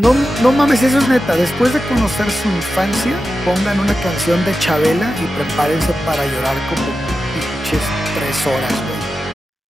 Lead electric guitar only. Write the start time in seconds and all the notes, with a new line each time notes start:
0.05 D#4 D#5
0.35 F4 F5
0.68 F#4 F#5
0.99 G#4 G#5
1.96 G#4 G#5
3.89 F4 F5
4.12 C#5
4.21 D#4 D#5
4.83 F#4 F#5
5.15 G#4 G#5
5.82 G#4 G#5
6.45 A#4 A#5
6.78 C5 C6
7.74 D#4 D#5
8.20 C#5
8.37 F#4 F#5
8.71 G#4 G#5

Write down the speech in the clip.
No, no mames, eso es neta. Después de conocer su infancia, pongan una canción de Chabela y prepárense para llorar como pinches tres horas, güey.